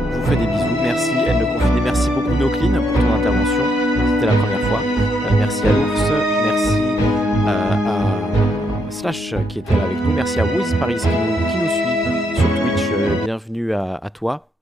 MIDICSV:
0, 0, Header, 1, 10, 480
1, 0, Start_track
1, 0, Tempo, 674157
1, 1143, Time_signature, 4, 2, 24, 8
1, 9440, End_track
2, 0, Start_track
2, 0, Title_t, "Violin section"
2, 0, Program_c, 0, 48
2, 0, Note_on_c, 0, 83, 89
2, 154, Note_off_c, 0, 83, 0
2, 182, Note_on_c, 0, 88, 99
2, 1143, Note_off_c, 0, 88, 0
2, 1146, Note_on_c, 0, 86, 84
2, 1625, Note_off_c, 0, 86, 0
2, 1625, Note_on_c, 0, 83, 96
2, 1977, Note_off_c, 0, 83, 0
2, 1980, Note_on_c, 0, 85, 91
2, 2098, Note_on_c, 0, 83, 108
2, 2099, Note_off_c, 0, 85, 0
2, 3054, Note_off_c, 0, 83, 0
2, 3062, Note_on_c, 0, 83, 119
2, 4004, Note_off_c, 0, 83, 0
2, 4022, Note_on_c, 0, 87, 125
2, 4964, Note_off_c, 0, 87, 0
2, 4983, Note_on_c, 0, 80, 102
2, 6395, Note_off_c, 0, 80, 0
2, 6904, Note_on_c, 0, 83, 96
2, 7835, Note_off_c, 0, 83, 0
2, 7867, Note_on_c, 0, 88, 108
2, 8806, Note_off_c, 0, 88, 0
2, 8823, Note_on_c, 0, 85, 107
2, 9294, Note_on_c, 0, 83, 94
2, 9303, Note_off_c, 0, 85, 0
2, 9440, Note_off_c, 0, 83, 0
2, 9440, End_track
3, 0, Start_track
3, 0, Title_t, "Flute section"
3, 0, Program_c, 1, 73
3, 0, Note_on_c, 1, 71, 99
3, 156, Note_off_c, 1, 71, 0
3, 173, Note_on_c, 1, 76, 104
3, 1119, Note_off_c, 1, 76, 0
3, 1142, Note_on_c, 1, 74, 78
3, 1613, Note_off_c, 1, 74, 0
3, 1629, Note_on_c, 1, 71, 81
3, 1986, Note_off_c, 1, 71, 0
3, 1988, Note_on_c, 1, 73, 85
3, 2105, Note_on_c, 1, 71, 109
3, 2106, Note_off_c, 1, 73, 0
3, 3058, Note_off_c, 1, 71, 0
3, 3066, Note_on_c, 1, 71, 102
3, 4006, Note_off_c, 1, 71, 0
3, 4020, Note_on_c, 1, 75, 120
3, 4804, Note_off_c, 1, 75, 0
3, 4982, Note_on_c, 1, 68, 87
3, 6394, Note_off_c, 1, 68, 0
3, 6902, Note_on_c, 1, 71, 90
3, 7834, Note_off_c, 1, 71, 0
3, 7863, Note_on_c, 1, 76, 96
3, 8823, Note_off_c, 1, 76, 0
3, 8823, Note_on_c, 1, 73, 101
3, 9294, Note_off_c, 1, 73, 0
3, 9297, Note_on_c, 1, 71, 84
3, 9440, Note_off_c, 1, 71, 0
3, 9440, End_track
4, 0, Start_track
4, 0, Title_t, "Trumpet"
4, 0, Program_c, 2, 56
4, 0, Note_on_c, 2, 71, 88
4, 177, Note_on_c, 2, 76, 107
4, 188, Note_off_c, 2, 71, 0
4, 1138, Note_on_c, 2, 74, 79
4, 1148, Note_off_c, 2, 76, 0
4, 1613, Note_off_c, 2, 74, 0
4, 1617, Note_on_c, 2, 71, 86
4, 1980, Note_on_c, 2, 73, 89
4, 1991, Note_off_c, 2, 71, 0
4, 2098, Note_on_c, 2, 71, 111
4, 2109, Note_off_c, 2, 73, 0
4, 3056, Note_off_c, 2, 71, 0
4, 3060, Note_on_c, 2, 71, 107
4, 3807, Note_off_c, 2, 71, 0
4, 4020, Note_on_c, 2, 75, 123
4, 4953, Note_off_c, 2, 75, 0
4, 4983, Note_on_c, 2, 68, 87
4, 6395, Note_off_c, 2, 68, 0
4, 6900, Note_on_c, 2, 71, 87
4, 7858, Note_on_c, 2, 76, 102
4, 7869, Note_off_c, 2, 71, 0
4, 8812, Note_off_c, 2, 76, 0
4, 8817, Note_on_c, 2, 73, 96
4, 9291, Note_off_c, 2, 73, 0
4, 9299, Note_on_c, 2, 71, 80
4, 9440, Note_off_c, 2, 71, 0
4, 9440, End_track
5, 0, Start_track
5, 0, Title_t, "Violin section"
5, 0, Program_c, 3, 48
5, 174, Note_on_c, 3, 71, 70
5, 176, Note_on_c, 3, 62, 75
5, 401, Note_off_c, 3, 71, 0
5, 403, Note_off_c, 3, 62, 0
5, 409, Note_on_c, 3, 59, 67
5, 412, Note_on_c, 3, 66, 61
5, 466, Note_off_c, 3, 59, 0
5, 469, Note_off_c, 3, 66, 0
5, 893, Note_on_c, 3, 59, 60
5, 893, Note_on_c, 3, 66, 58
5, 950, Note_off_c, 3, 59, 0
5, 950, Note_off_c, 3, 66, 0
5, 1135, Note_on_c, 3, 62, 88
5, 1138, Note_on_c, 3, 71, 81
5, 1362, Note_off_c, 3, 62, 0
5, 1364, Note_off_c, 3, 71, 0
5, 1377, Note_on_c, 3, 66, 51
5, 1379, Note_on_c, 3, 59, 51
5, 1434, Note_off_c, 3, 66, 0
5, 1436, Note_off_c, 3, 59, 0
5, 1621, Note_on_c, 3, 62, 58
5, 1622, Note_on_c, 3, 59, 54
5, 1678, Note_off_c, 3, 62, 0
5, 1679, Note_off_c, 3, 59, 0
5, 1864, Note_on_c, 3, 66, 58
5, 1865, Note_on_c, 3, 59, 68
5, 1921, Note_off_c, 3, 66, 0
5, 1922, Note_off_c, 3, 59, 0
5, 2101, Note_on_c, 3, 62, 91
5, 2101, Note_on_c, 3, 71, 85
5, 2325, Note_off_c, 3, 62, 0
5, 2325, Note_off_c, 3, 71, 0
5, 2346, Note_on_c, 3, 59, 72
5, 2348, Note_on_c, 3, 66, 75
5, 2403, Note_off_c, 3, 59, 0
5, 2405, Note_off_c, 3, 66, 0
5, 2826, Note_on_c, 3, 59, 71
5, 2827, Note_on_c, 3, 66, 83
5, 2883, Note_off_c, 3, 59, 0
5, 2884, Note_off_c, 3, 66, 0
5, 3067, Note_on_c, 3, 63, 103
5, 3067, Note_on_c, 3, 71, 93
5, 3289, Note_off_c, 3, 63, 0
5, 3289, Note_off_c, 3, 71, 0
5, 3305, Note_on_c, 3, 68, 58
5, 3307, Note_on_c, 3, 59, 69
5, 3362, Note_off_c, 3, 68, 0
5, 3364, Note_off_c, 3, 59, 0
5, 3538, Note_on_c, 3, 63, 67
5, 3539, Note_on_c, 3, 56, 54
5, 3595, Note_off_c, 3, 63, 0
5, 3596, Note_off_c, 3, 56, 0
5, 3780, Note_on_c, 3, 59, 73
5, 3781, Note_on_c, 3, 68, 78
5, 3837, Note_off_c, 3, 59, 0
5, 3838, Note_off_c, 3, 68, 0
5, 4018, Note_on_c, 3, 63, 89
5, 4022, Note_on_c, 3, 71, 95
5, 4244, Note_off_c, 3, 63, 0
5, 4246, Note_off_c, 3, 71, 0
5, 4255, Note_on_c, 3, 68, 81
5, 4256, Note_on_c, 3, 59, 71
5, 4312, Note_off_c, 3, 68, 0
5, 4313, Note_off_c, 3, 59, 0
5, 4740, Note_on_c, 3, 59, 72
5, 4740, Note_on_c, 3, 68, 77
5, 4797, Note_off_c, 3, 59, 0
5, 4797, Note_off_c, 3, 68, 0
5, 4978, Note_on_c, 3, 71, 89
5, 4979, Note_on_c, 3, 63, 92
5, 5204, Note_off_c, 3, 63, 0
5, 5204, Note_off_c, 3, 71, 0
5, 5219, Note_on_c, 3, 59, 53
5, 5222, Note_on_c, 3, 68, 53
5, 5276, Note_off_c, 3, 59, 0
5, 5279, Note_off_c, 3, 68, 0
5, 5456, Note_on_c, 3, 56, 54
5, 5457, Note_on_c, 3, 63, 59
5, 5513, Note_off_c, 3, 56, 0
5, 5514, Note_off_c, 3, 63, 0
5, 5705, Note_on_c, 3, 59, 61
5, 5705, Note_on_c, 3, 68, 65
5, 5762, Note_off_c, 3, 59, 0
5, 5762, Note_off_c, 3, 68, 0
5, 5941, Note_on_c, 3, 63, 71
5, 5942, Note_on_c, 3, 71, 83
5, 6166, Note_off_c, 3, 63, 0
5, 6166, Note_off_c, 3, 71, 0
5, 6182, Note_on_c, 3, 68, 59
5, 6186, Note_on_c, 3, 59, 61
5, 6239, Note_off_c, 3, 68, 0
5, 6243, Note_off_c, 3, 59, 0
5, 6658, Note_on_c, 3, 59, 60
5, 6659, Note_on_c, 3, 68, 60
5, 6715, Note_off_c, 3, 59, 0
5, 6716, Note_off_c, 3, 68, 0
5, 6895, Note_on_c, 3, 68, 73
5, 6896, Note_on_c, 3, 64, 84
5, 7122, Note_off_c, 3, 68, 0
5, 7123, Note_off_c, 3, 64, 0
5, 7139, Note_on_c, 3, 59, 54
5, 7140, Note_on_c, 3, 64, 58
5, 7196, Note_off_c, 3, 59, 0
5, 7197, Note_off_c, 3, 64, 0
5, 7385, Note_on_c, 3, 56, 50
5, 7387, Note_on_c, 3, 59, 47
5, 7442, Note_off_c, 3, 56, 0
5, 7444, Note_off_c, 3, 59, 0
5, 7627, Note_on_c, 3, 59, 52
5, 7627, Note_on_c, 3, 64, 62
5, 7684, Note_off_c, 3, 59, 0
5, 7684, Note_off_c, 3, 64, 0
5, 7863, Note_on_c, 3, 64, 88
5, 7863, Note_on_c, 3, 68, 90
5, 8086, Note_off_c, 3, 68, 0
5, 8087, Note_off_c, 3, 64, 0
5, 8101, Note_on_c, 3, 59, 67
5, 8101, Note_on_c, 3, 64, 59
5, 8158, Note_off_c, 3, 59, 0
5, 8158, Note_off_c, 3, 64, 0
5, 8580, Note_on_c, 3, 59, 64
5, 8581, Note_on_c, 3, 64, 66
5, 8637, Note_off_c, 3, 59, 0
5, 8638, Note_off_c, 3, 64, 0
5, 8817, Note_on_c, 3, 68, 85
5, 8818, Note_on_c, 3, 64, 92
5, 9043, Note_off_c, 3, 68, 0
5, 9044, Note_off_c, 3, 64, 0
5, 9058, Note_on_c, 3, 64, 62
5, 9062, Note_on_c, 3, 59, 52
5, 9115, Note_off_c, 3, 64, 0
5, 9119, Note_off_c, 3, 59, 0
5, 9302, Note_on_c, 3, 56, 66
5, 9305, Note_on_c, 3, 59, 58
5, 9359, Note_off_c, 3, 56, 0
5, 9362, Note_off_c, 3, 59, 0
5, 9440, End_track
6, 0, Start_track
6, 0, Title_t, "French horn section"
6, 0, Program_c, 4, 60
6, 0, Note_on_c, 4, 59, 91
6, 0, Note_on_c, 4, 62, 89
6, 3027, Note_off_c, 4, 59, 0
6, 3028, Note_off_c, 4, 62, 0
6, 3053, Note_on_c, 4, 56, 98
6, 3058, Note_on_c, 4, 63, 95
6, 6642, Note_off_c, 4, 56, 0
6, 6644, Note_off_c, 4, 63, 0
6, 6897, Note_on_c, 4, 64, 75
6, 6901, Note_on_c, 4, 56, 78
6, 9440, Note_off_c, 4, 56, 0
6, 9440, Note_off_c, 4, 64, 0
6, 9440, End_track
7, 0, Start_track
7, 0, Title_t, "Cello section"
7, 0, Program_c, 5, 48
7, 0, Note_on_c, 5, 59, 98
7, 152, Note_off_c, 5, 59, 0
7, 184, Note_on_c, 5, 64, 93
7, 1143, Note_on_c, 5, 62, 80
7, 1144, Note_off_c, 5, 64, 0
7, 1618, Note_on_c, 5, 59, 81
7, 1623, Note_off_c, 5, 62, 0
7, 1980, Note_on_c, 5, 61, 84
7, 1981, Note_off_c, 5, 59, 0
7, 2100, Note_on_c, 5, 59, 98
7, 2102, Note_off_c, 5, 61, 0
7, 3043, Note_off_c, 5, 59, 0
7, 3062, Note_on_c, 5, 59, 110
7, 4003, Note_off_c, 5, 59, 0
7, 4027, Note_on_c, 5, 63, 111
7, 4985, Note_off_c, 5, 63, 0
7, 4987, Note_on_c, 5, 56, 89
7, 6397, Note_off_c, 5, 56, 0
7, 6903, Note_on_c, 5, 59, 89
7, 7835, Note_off_c, 5, 59, 0
7, 7862, Note_on_c, 5, 64, 88
7, 8822, Note_on_c, 5, 61, 104
7, 8823, Note_off_c, 5, 64, 0
7, 9293, Note_off_c, 5, 61, 0
7, 9301, Note_on_c, 5, 59, 86
7, 9440, Note_off_c, 5, 59, 0
7, 9440, End_track
8, 0, Start_track
8, 0, Title_t, "Viola section"
8, 0, Program_c, 6, 48
8, 181, Note_on_c, 6, 59, 72
8, 185, Note_on_c, 6, 54, 67
8, 405, Note_off_c, 6, 59, 0
8, 408, Note_off_c, 6, 54, 0
8, 420, Note_on_c, 6, 59, 62
8, 422, Note_on_c, 6, 54, 63
8, 477, Note_off_c, 6, 59, 0
8, 479, Note_off_c, 6, 54, 0
8, 900, Note_on_c, 6, 59, 73
8, 902, Note_on_c, 6, 54, 61
8, 957, Note_off_c, 6, 59, 0
8, 959, Note_off_c, 6, 54, 0
8, 1146, Note_on_c, 6, 54, 72
8, 1148, Note_on_c, 6, 59, 70
8, 1368, Note_off_c, 6, 54, 0
8, 1369, Note_off_c, 6, 59, 0
8, 1388, Note_on_c, 6, 59, 57
8, 1389, Note_on_c, 6, 54, 58
8, 1445, Note_off_c, 6, 59, 0
8, 1446, Note_off_c, 6, 54, 0
8, 1625, Note_on_c, 6, 54, 58
8, 1627, Note_on_c, 6, 59, 59
8, 1682, Note_off_c, 6, 54, 0
8, 1684, Note_off_c, 6, 59, 0
8, 1866, Note_on_c, 6, 54, 60
8, 1868, Note_on_c, 6, 59, 62
8, 1923, Note_off_c, 6, 54, 0
8, 1925, Note_off_c, 6, 59, 0
8, 2101, Note_on_c, 6, 54, 81
8, 2102, Note_on_c, 6, 59, 77
8, 2325, Note_off_c, 6, 54, 0
8, 2326, Note_off_c, 6, 59, 0
8, 2349, Note_on_c, 6, 54, 72
8, 2351, Note_on_c, 6, 59, 73
8, 2406, Note_off_c, 6, 54, 0
8, 2408, Note_off_c, 6, 59, 0
8, 2829, Note_on_c, 6, 59, 84
8, 2830, Note_on_c, 6, 54, 75
8, 2886, Note_off_c, 6, 59, 0
8, 2887, Note_off_c, 6, 54, 0
8, 3059, Note_on_c, 6, 56, 94
8, 3059, Note_on_c, 6, 59, 99
8, 3284, Note_off_c, 6, 56, 0
8, 3284, Note_off_c, 6, 59, 0
8, 3295, Note_on_c, 6, 59, 77
8, 3297, Note_on_c, 6, 56, 72
8, 3352, Note_off_c, 6, 59, 0
8, 3354, Note_off_c, 6, 56, 0
8, 3536, Note_on_c, 6, 56, 79
8, 3538, Note_on_c, 6, 59, 69
8, 3593, Note_off_c, 6, 56, 0
8, 3595, Note_off_c, 6, 59, 0
8, 3780, Note_on_c, 6, 56, 66
8, 3780, Note_on_c, 6, 59, 73
8, 3837, Note_off_c, 6, 56, 0
8, 3837, Note_off_c, 6, 59, 0
8, 4021, Note_on_c, 6, 56, 98
8, 4021, Note_on_c, 6, 59, 89
8, 4245, Note_off_c, 6, 56, 0
8, 4245, Note_off_c, 6, 59, 0
8, 4257, Note_on_c, 6, 59, 77
8, 4258, Note_on_c, 6, 56, 83
8, 4314, Note_off_c, 6, 59, 0
8, 4315, Note_off_c, 6, 56, 0
8, 4742, Note_on_c, 6, 56, 70
8, 4743, Note_on_c, 6, 59, 83
8, 4799, Note_off_c, 6, 56, 0
8, 4800, Note_off_c, 6, 59, 0
8, 4981, Note_on_c, 6, 59, 88
8, 4982, Note_on_c, 6, 56, 83
8, 5206, Note_off_c, 6, 56, 0
8, 5206, Note_off_c, 6, 59, 0
8, 5224, Note_on_c, 6, 56, 55
8, 5227, Note_on_c, 6, 59, 61
8, 5281, Note_off_c, 6, 56, 0
8, 5283, Note_off_c, 6, 59, 0
8, 5464, Note_on_c, 6, 56, 60
8, 5466, Note_on_c, 6, 59, 58
8, 5521, Note_off_c, 6, 56, 0
8, 5523, Note_off_c, 6, 59, 0
8, 5708, Note_on_c, 6, 56, 59
8, 5709, Note_on_c, 6, 59, 67
8, 5765, Note_off_c, 6, 56, 0
8, 5766, Note_off_c, 6, 59, 0
8, 5942, Note_on_c, 6, 56, 74
8, 5943, Note_on_c, 6, 59, 82
8, 6166, Note_off_c, 6, 56, 0
8, 6166, Note_off_c, 6, 59, 0
8, 6183, Note_on_c, 6, 59, 62
8, 6186, Note_on_c, 6, 56, 57
8, 6240, Note_off_c, 6, 59, 0
8, 6243, Note_off_c, 6, 56, 0
8, 6666, Note_on_c, 6, 56, 68
8, 6666, Note_on_c, 6, 59, 66
8, 6723, Note_off_c, 6, 56, 0
8, 6723, Note_off_c, 6, 59, 0
8, 6906, Note_on_c, 6, 59, 77
8, 6908, Note_on_c, 6, 56, 77
8, 7128, Note_off_c, 6, 59, 0
8, 7129, Note_off_c, 6, 56, 0
8, 7145, Note_on_c, 6, 56, 58
8, 7147, Note_on_c, 6, 59, 54
8, 7202, Note_off_c, 6, 56, 0
8, 7204, Note_off_c, 6, 59, 0
8, 7384, Note_on_c, 6, 56, 56
8, 7386, Note_on_c, 6, 59, 59
8, 7441, Note_off_c, 6, 56, 0
8, 7443, Note_off_c, 6, 59, 0
8, 7630, Note_on_c, 6, 56, 59
8, 7631, Note_on_c, 6, 59, 50
8, 7686, Note_off_c, 6, 56, 0
8, 7688, Note_off_c, 6, 59, 0
8, 7872, Note_on_c, 6, 56, 69
8, 7874, Note_on_c, 6, 59, 78
8, 8091, Note_off_c, 6, 56, 0
8, 8092, Note_off_c, 6, 59, 0
8, 8112, Note_on_c, 6, 59, 61
8, 8113, Note_on_c, 6, 56, 67
8, 8169, Note_off_c, 6, 59, 0
8, 8170, Note_off_c, 6, 56, 0
8, 8580, Note_on_c, 6, 59, 71
8, 8581, Note_on_c, 6, 56, 77
8, 8637, Note_off_c, 6, 59, 0
8, 8638, Note_off_c, 6, 56, 0
8, 8819, Note_on_c, 6, 56, 79
8, 8819, Note_on_c, 6, 59, 89
8, 9044, Note_off_c, 6, 56, 0
8, 9044, Note_off_c, 6, 59, 0
8, 9056, Note_on_c, 6, 59, 61
8, 9057, Note_on_c, 6, 56, 62
8, 9113, Note_off_c, 6, 59, 0
8, 9114, Note_off_c, 6, 56, 0
8, 9294, Note_on_c, 6, 56, 67
8, 9295, Note_on_c, 6, 59, 66
8, 9351, Note_off_c, 6, 56, 0
8, 9352, Note_off_c, 6, 59, 0
8, 9440, End_track
9, 0, Start_track
9, 0, Title_t, "Double bass section"
9, 0, Program_c, 7, 48
9, 181, Note_on_c, 7, 35, 82
9, 238, Note_off_c, 7, 35, 0
9, 423, Note_on_c, 7, 35, 57
9, 480, Note_off_c, 7, 35, 0
9, 902, Note_on_c, 7, 35, 56
9, 959, Note_off_c, 7, 35, 0
9, 1144, Note_on_c, 7, 35, 84
9, 1201, Note_off_c, 7, 35, 0
9, 1379, Note_on_c, 7, 35, 59
9, 1436, Note_off_c, 7, 35, 0
9, 1620, Note_on_c, 7, 35, 59
9, 1677, Note_off_c, 7, 35, 0
9, 1861, Note_on_c, 7, 35, 62
9, 1918, Note_off_c, 7, 35, 0
9, 2099, Note_on_c, 7, 35, 93
9, 2156, Note_off_c, 7, 35, 0
9, 2338, Note_on_c, 7, 35, 67
9, 2395, Note_off_c, 7, 35, 0
9, 2821, Note_on_c, 7, 35, 71
9, 2878, Note_off_c, 7, 35, 0
9, 3061, Note_on_c, 7, 32, 98
9, 3118, Note_off_c, 7, 32, 0
9, 3302, Note_on_c, 7, 32, 73
9, 3359, Note_off_c, 7, 32, 0
9, 3542, Note_on_c, 7, 32, 67
9, 3599, Note_off_c, 7, 32, 0
9, 3778, Note_on_c, 7, 32, 70
9, 3835, Note_off_c, 7, 32, 0
9, 4019, Note_on_c, 7, 32, 110
9, 4076, Note_off_c, 7, 32, 0
9, 4260, Note_on_c, 7, 32, 73
9, 4317, Note_off_c, 7, 32, 0
9, 4741, Note_on_c, 7, 32, 67
9, 4798, Note_off_c, 7, 32, 0
9, 4982, Note_on_c, 7, 32, 94
9, 5039, Note_off_c, 7, 32, 0
9, 5225, Note_on_c, 7, 32, 59
9, 5282, Note_off_c, 7, 32, 0
9, 5466, Note_on_c, 7, 32, 60
9, 5522, Note_off_c, 7, 32, 0
9, 5700, Note_on_c, 7, 32, 58
9, 5757, Note_off_c, 7, 32, 0
9, 5943, Note_on_c, 7, 32, 87
9, 6000, Note_off_c, 7, 32, 0
9, 6189, Note_on_c, 7, 32, 58
9, 6246, Note_off_c, 7, 32, 0
9, 6664, Note_on_c, 7, 32, 59
9, 6721, Note_off_c, 7, 32, 0
9, 6904, Note_on_c, 7, 40, 80
9, 6961, Note_off_c, 7, 40, 0
9, 7146, Note_on_c, 7, 40, 55
9, 7203, Note_off_c, 7, 40, 0
9, 7385, Note_on_c, 7, 40, 57
9, 7442, Note_off_c, 7, 40, 0
9, 7624, Note_on_c, 7, 40, 52
9, 7681, Note_off_c, 7, 40, 0
9, 7861, Note_on_c, 7, 40, 84
9, 7918, Note_off_c, 7, 40, 0
9, 8098, Note_on_c, 7, 40, 55
9, 8155, Note_off_c, 7, 40, 0
9, 8578, Note_on_c, 7, 40, 56
9, 8635, Note_off_c, 7, 40, 0
9, 8817, Note_on_c, 7, 40, 92
9, 8874, Note_off_c, 7, 40, 0
9, 9058, Note_on_c, 7, 40, 62
9, 9115, Note_off_c, 7, 40, 0
9, 9300, Note_on_c, 7, 40, 64
9, 9357, Note_off_c, 7, 40, 0
9, 9440, End_track
10, 0, Start_track
10, 0, Title_t, "Sub drop"
10, 0, Program_c, 8, 103
10, 0, Note_on_c, 8, 60, 71
10, 1143, Note_off_c, 8, 60, 0
10, 9440, End_track
0, 0, End_of_file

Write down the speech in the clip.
Je vous fais des bisous. Merci Anne le confiné. Merci beaucoup Noclean pour ton intervention. C'était la première fois. merci à l'ours. Merci à Slash qui était là avec nous. Merci à Wiz Paris qui nous, qui nous suit sur Twitch. Euh, bienvenue à, toi.